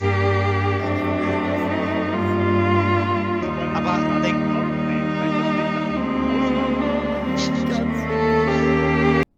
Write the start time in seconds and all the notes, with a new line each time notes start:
Already playing: G2 A#3 D4 G4
0.83 F#2 A3 C4 D4
1.69 D#4
2.13 G2 G3 A#3 F4
3.41 D#2 G3 A#3 D#4
4.63 F4
4.68 G3 A#3 D#4
5.97 D2 G#3 A#3 C4
6.81 D4
7.22 D#2 G3 A#3 C4
7.88 A3
8.08 A4
8.48 A#3 C#4 G4